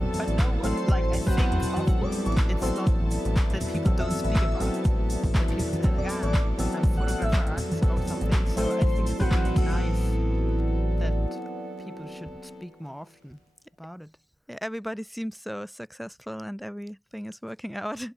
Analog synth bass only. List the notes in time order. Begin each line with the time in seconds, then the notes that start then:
0.28 A1
0.64 A1
0.88 A1
1.27 A1
1.52 E2
1.88 A1
2.26 A1
2.62 A1
2.87 A1
3.25 A1
3.50 A1
3.86 A1
4.24 A1
4.60 A1
4.85 A1
5.24 A1
5.48 A1
5.84 A1
6.23 A1
6.59 A1
6.83 A1
7.22 A1
7.47 A1
7.83 A1
8.21 A1
8.57 A1
8.82 A1
9.20 A1
9.45 A1
9.56 A1